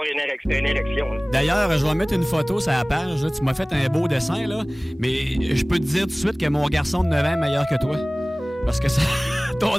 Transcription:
0.45 upright bass G#1, tine electric piano G#3 B3 D#4 F#4, flugelhorn C#5
1.27 flugelhorn B4
1.79 flugelhorn G#4
2.07 upright bass B1, flugelhorn A#4
2.90 flugelhorn G#4
3.44 flugelhorn F#4
3.73 upright bass A1, flugelhorn E4
4.22 tine electric piano B3
4.27 tine electric piano C4 E4
4.33 tine electric piano G4
4.81 upright bass E2
5.10 upright bass C2
5.35 upright bass D2, tine electric piano A3 C4 E4
5.39 tine electric piano F#4
6.72 upright bass D#2
6.99 upright bass E2
7.03 flugelhorn E5
7.80 tine electric piano G#3 B3 D#4 F#4
7.85 flugelhorn D#5
8.40 flugelhorn B4
8.63 upright bass B1
8.68 flugelhorn C#5
9.48 flugelhorn B4

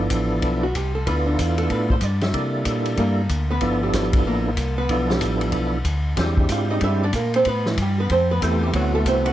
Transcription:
Already playing: tonewheel organ F3
0.00 tonewheel organ B3 D4 E4 A4
0.10 tonewheel organ A1, kick, hi-hat pedal, ride
0.42 tonewheel organ B1, kick, ride
0.63 hollow-body jazz guitar F#4
0.75 tonewheel organ C2, hollow-body jazz guitar G4, kick, hi-hat pedal, ride
0.95 hollow-body jazz guitar A4
1.06 tonewheel organ D2 B3 D4 E4 F4 A4, hollow-body jazz guitar B4, kick, ride
1.26 hollow-body jazz guitar D4
1.39 tonewheel organ E2, hollow-body jazz guitar F4, kick, hi-hat pedal, ride
1.58 hollow-body jazz guitar A4, ride
1.70 tonewheel organ A2, hollow-body jazz guitar B4, kick, ride
1.90 hollow-body jazz guitar C5, kick
2.01 tonewheel organ G2, hollow-body jazz guitar D5, kick, hi-hat pedal, ride
2.21 hollow-body jazz guitar E5, snare, ride
2.33 tonewheel organ C3 G3 A#3 D4 E4 A4, kick, ride
2.65 tonewheel organ A#2, kick, hi-hat pedal, ride
2.85 ride
2.97 tonewheel organ G2, hollow-body jazz guitar A#3 A#4, kick, ride
3.29 tonewheel organ D2, kick, hi-hat pedal, ride
3.51 hollow-body jazz guitar B3 B4
3.61 tonewheel organ G1 F3 B3 D4 E4 A4, kick, ride
3.83 hollow-body jazz guitar G3 G4
3.93 tonewheel organ G#1, kick, snare, hi-hat pedal, ride
4.13 kick, ride
4.25 tonewheel organ A1, hollow-body jazz guitar A#3 A#4, kick
4.56 tonewheel organ C2, kick, hi-hat pedal, ride
4.78 hollow-body jazz guitar B3 B4
4.88 tonewheel organ B1 F3 B3 D4 E4 A4, kick, ride
5.10 hollow-body jazz guitar G3 G4, snare
5.21 tonewheel organ A1, kick, hi-hat pedal, ride
5.41 ride
5.52 tonewheel organ B1, kick, ride
5.84 tonewheel organ D2, kick, hi-hat pedal, ride
6.16 tonewheel organ E2 G#3 C4 D4 E4 G4, kick, snare, ride
6.37 kick
6.49 tonewheel organ G#2, hollow-body jazz guitar F4 F5, kick, hi-hat pedal, ride
6.70 hollow-body jazz guitar D#4 D#5
6.81 tonewheel organ G2, hollow-body jazz guitar E4 E5, kick, ride
7.03 hollow-body jazz guitar D4 D5
7.13 tonewheel organ A#2, hollow-body jazz guitar A#3 A#4, kick, hi-hat pedal, ride
7.34 hollow-body jazz guitar C4 C5, ride
7.45 tonewheel organ A2, hollow-body jazz guitar B3 B4, kick, ride
7.66 hollow-body jazz guitar E3 E4, snare
7.77 tonewheel organ G2, kick, hi-hat pedal, ride
7.82 hollow-body jazz guitar G3 G4
8.00 hollow-body jazz guitar B3 B4
8.09 tonewheel organ F2, hollow-body jazz guitar C4 C5, kick, ride
8.31 hollow-body jazz guitar B3 B4
8.41 tonewheel organ E2 A3 B3 C4 E4 G4, hollow-body jazz guitar A3 A4, kick, hi-hat pedal, ride
8.63 hollow-body jazz guitar G3 G4
8.72 tonewheel organ D2 A3 B3 C4 E4 F#4, hollow-body jazz guitar F#3 F#4, kick, ride
8.95 hollow-body jazz guitar A3 A4
9.05 tonewheel organ C2, hollow-body jazz guitar C4 C5, kick, hi-hat pedal, ride
9.26 hollow-body jazz guitar F#4 F#5, ride

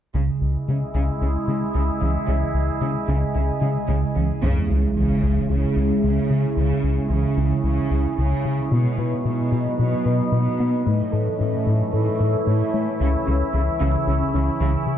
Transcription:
0.14 analog synth bass C#2, cello section C#3, synth pluck C#3, ambient pad G#3 E4 G#4 D#5
0.41 analog synth bass C#2
0.68 analog synth bass C#3, cello section C#3, synth pluck G#3
0.95 analog synth bass C#2, cello section C#3, synth pluck C#3
1.22 analog synth bass C#2, cello section C#3, synth pluck C#4
1.48 analog synth bass C#3, cello section C#3, synth pluck G#3
1.75 analog synth bass C#2, cello section C#3, synth pluck C#3
2.02 analog synth bass C#2, cello section C#3, synth pluck E3
2.28 analog synth bass C#2, cello section C#3, synth pluck C#3
2.54 analog synth bass C#2
2.81 analog synth bass C#3, cello section C#3, synth pluck G#3
3.08 analog synth bass C#2, cello section C#3, synth pluck C#3
3.35 analog synth bass C#2, cello section C#3, synth pluck C#4
3.62 analog synth bass C#3, cello section C#3, synth pluck G#3
3.88 analog synth bass C#2, cello section C#3, synth pluck C#3
4.16 analog synth bass C#2, cello section C#3, synth pluck E3
4.42 analog synth bass C#2, cello section C#3, synth pluck C#3, ambient pad G#3 E4 G#4 C#5, sub drop
4.70 analog synth bass C#2, synth pluck C#4
4.96 analog synth bass C#2, cello section C#3, synth pluck E3
5.23 analog synth bass C#2, synth pluck C#3
5.50 analog synth bass C#2, cello section C#3, synth pluck C#4
5.76 analog synth bass C#2, synth pluck C#4
6.03 analog synth bass C#2, synth pluck C#3, cello section C#3
6.30 analog synth bass C#3
6.57 analog synth bass C#2, cello section C#3, synth pluck C#3
6.84 analog synth bass C#2, synth pluck C#4
7.10 analog synth bass C#2, cello section C#3, synth pluck E3
7.37 analog synth bass C#2, synth pluck C#3
7.64 analog synth bass C#2, cello section C#3, synth pluck C#4
7.91 analog synth bass C#2, synth pluck C#4
8.18 analog synth bass C#2, synth pluck C#3, cello section C#3
8.45 analog synth bass C#3
8.72 cello section B2, analog synth bass B2, ambient pad F#3 D#4 B4 D#5, synth pluck B3
8.98 analog synth bass B2, synth pluck B4
9.25 cello section B2, analog synth bass B2, synth pluck D#4
9.52 analog synth bass B2, synth pluck B3
9.79 cello section B2, analog synth bass B2, synth pluck B4
10.06 analog synth bass B2, synth pluck B4
10.32 analog synth bass B2, cello section B2, synth pluck B3
10.60 analog synth bass B3
10.86 analog synth bass A2, cello section A2, ambient pad E3 E4 A4 C#5, synth pluck A3
11.12 analog synth bass A2, synth pluck A4
11.39 cello section A2, analog synth bass A2, synth pluck C#4
11.66 analog synth bass A2, synth pluck A3
11.93 cello section A2, analog synth bass A2, synth pluck A4
12.19 analog synth bass A2, synth pluck A4
12.47 cello section A2, analog synth bass A2, synth pluck A3
12.74 analog synth bass A3
13.00 analog synth bass C#2, cello section C#3, synth pluck C#3, ambient pad G#4
13.26 analog synth bass C#2, cello section C#3, synth pluck C#4
13.54 analog synth bass C#2, cello section C#3, synth pluck E3
13.80 analog synth bass C#2, cello section C#3, synth pluck C#3
14.07 analog synth bass C#2, cello section C#3, synth pluck C#4
14.34 analog synth bass C#2, cello section C#3, synth pluck C#4
14.60 analog synth bass C#2, cello section C#3, synth pluck C#3
14.87 analog synth bass C#3

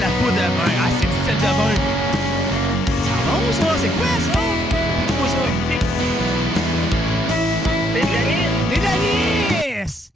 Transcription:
Already playing: fingered electric bass B1, overdriven electric guitar B2 F#3 B3, cello B3
0.08 distorted electric guitar F#3 B3 D#4
0.27 fingered electric bass F#2, distorted electric guitar B2 F#3 B3 D#4
0.47 overdriven electric guitar F#3 B3 D#4
0.65 distorted electric guitar B2 F#3 B3 D#4, fingered electric bass B2, snare, open hi-hat
0.83 distorted electric guitar F#3 B3 D#4
1.01 fingered electric bass F#1, distorted electric guitar F#2 C#3 F#3 A#3 C#4, kick
1.20 distorted electric guitar F#3 A#3 C#4
1.39 fingered electric bass F#1, distorted electric guitar F#2 C#3 F#3 A#3 C#4, cello C#4, open hi-hat
1.76 fingered electric bass F#1, distorted electric guitar C#3 F#3 A#3 C#4, cello C#4, kick, snare
1.95 distorted electric guitar F#3 A#3 C#4
2.12 fingered electric bass F#1, distorted electric guitar F#2 C#3 F#3 A#3 C#4, snare, open hi-hat
2.31 distorted electric guitar F#3 A#3 C#4
2.49 fingered electric bass F#1, overdriven electric guitar C#3 F#3 A#3 C#4, cello A#3, muted distorted electric guitar stroke
2.68 overdriven electric guitar F#3 A#3 C#4
2.87 fingered electric bass F#1, cello A#3, kick, open hi-hat
3.06 distorted electric guitar F#3 A#3 C#4
3.23 fingered electric bass C#2, distorted electric guitar C#3 F#3 A#3 C#4
3.41 overdriven electric guitar F#3 A#3 C#4
3.60 fingered electric bass F#2, distorted electric guitar F#2 C#3 F#3 A#3 C#4, snare, open hi-hat
3.79 distorted electric guitar F#3 A#3 C#4
3.97 fingered electric bass E2, distorted electric guitar C#3 F#3 A#3 C#4
4.16 distorted electric guitar F#3 A#3 C#4
4.34 fingered electric bass E1, distorted electric guitar E3 G#3 B3 E4, cello E4, kick, crash
4.71 fingered electric bass E1, distorted electric guitar E3 G#3 B3 E4, cello E4, kick, snare
4.91 distorted electric guitar G#3 B3 E4
5.08 fingered electric bass E1, distorted electric guitar E3 G#3 B3 E4, cello C#4, snare, open hi-hat
5.28 distorted electric guitar G#3 B3 E4
5.44 fingered electric bass E1, overdriven electric guitar E3 G#3 B3 E4, cello B3, muted distorted electric guitar stroke
5.63 overdriven electric guitar G#3 B3 E4
5.81 fingered electric bass E1, kick, open hi-hat
6.00 distorted electric guitar G#3 B3 E4
6.19 fingered electric bass B1, distorted electric guitar E3 G#3 B3 E4
6.35 overdriven electric guitar G#3 B3 E4
6.54 fingered electric bass E2, distorted electric guitar E3 G#3 B3 E4, snare, open hi-hat
6.73 distorted electric guitar G#3 B3 E4
6.91 fingered electric bass A1, distorted electric guitar A2 E3 A3 C#4 E4, kick
7.09 distorted electric guitar A3 C#4 E4
7.28 fingered electric bass A1, distorted electric guitar A2 E3 A3 C#4 E4, cello E4, open hi-hat
7.64 fingered electric bass A1, distorted electric guitar E3 A3 C#4 E4, cello E4, kick, snare
7.83 distorted electric guitar A3 C#4 E4
8.00 fingered electric bass A1, distorted electric guitar A2 E3 A3 C#4 E4, cello C#4, snare, open hi-hat
8.19 distorted electric guitar A3 C#4 E4
8.37 fingered electric bass A1, overdriven electric guitar E3 A3 C#4 E4, cello B3, muted distorted electric guitar stroke
8.56 overdriven electric guitar A3 C#4 E4
8.75 fingered electric bass A1, kick, open hi-hat
8.93 distorted electric guitar A3 C#4 E4
9.12 fingered electric bass E2, distorted electric guitar E3 A3 C#4 E4
9.30 overdriven electric guitar A3 C#4 E4
9.48 distorted electric guitar A2 E3 A3 C#4 E4, fingered electric bass A2, snare, open hi-hat

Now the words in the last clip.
la poudre à bain. Ah, c'est du sel de bain. Ça sent bon, ça? C'est quoi, ça? Explique-moi ça. C'est de l'anis! Des l'anis!